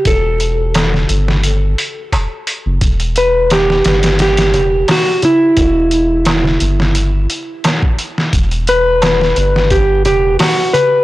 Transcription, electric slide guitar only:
X:1
M:4/4
L:1/8
Q:"Swing 16ths" 1/4=87
K:Em
V:1 name="Electric slide guitar"
A6 z2 | z B G2 G2 F E- | E4- E z3 | z B3 G G F B |]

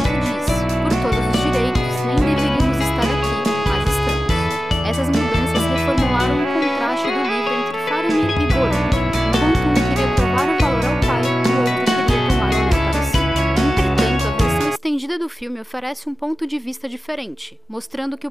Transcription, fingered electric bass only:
X:1
M:5/4
L:1/8
Q:1/4=142
K:Bdor
V:1 name="Fingered electric bass" clef=bass
B,,, z B,,,3 B,,,3 B,,2 | C,,2 C,,4 z C,, C,,2 | E,, z E,,3 E,,3 B,,,2 | z8 z2 |
B,,,2 B,,, B,,,2 B,,,3 F,, z | B,,,2 B,,4 z B,, =C,,2 | C,,2 C,, C,,2 C,,3 E,, z |]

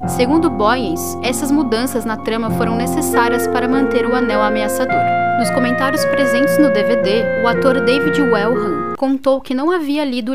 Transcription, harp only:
X:1
M:4/4
L:1/16
Q:1/4=55
K:Bbm
V:1 name="Harp"
f d' f d' e' d' f d' f c' f c' d' c' f c' | z16 |]
V:2 name="Harp"
[F,,,F,,B,]4 [B,D]4 [F,,,F,,]4 [=A,C]4 | B,,,2 [F,B,F]2 [F,B,F]2 [F,B,F]2 F,,2 [F,B,F]2 [F,B,F]2 [F,B,F]2 |]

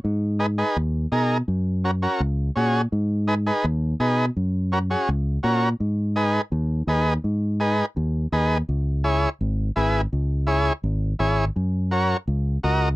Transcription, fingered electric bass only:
X:1
M:4/4
L:1/8
Q:1/4=167
K:G#m
V:1 name="Fingered electric bass" clef=bass
G,,4 D,,2 B,,2 | F,,4 C,,2 A,,2 | G,,4 D,,2 B,,2 | F,,4 C,,2 A,,2 |
G,,4 D,,2 D,,2 | G,,4 D,,2 D,,2 | C,,4 G,,,2 G,,,2 | C,,4 G,,,2 G,,,2 |
F,,4 C,,2 C,,2 |]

